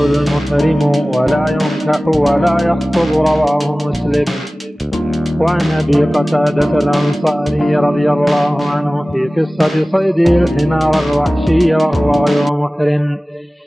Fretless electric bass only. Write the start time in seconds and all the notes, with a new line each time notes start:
Already playing: C2
1.27 A#1
2.14 B1
2.27 C2
3.93 A#1
4.80 D2
4.93 D#2
6.60 D2
7.47 D2
10.26 C2
11.93 A#1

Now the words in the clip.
المحرم ولا ينكح ولا يخطب رواه مسلم. وعن أبي قتادة الأنصاري رضي الله عنه في قصة صيده الحمار الوحشي وهو غير محرم.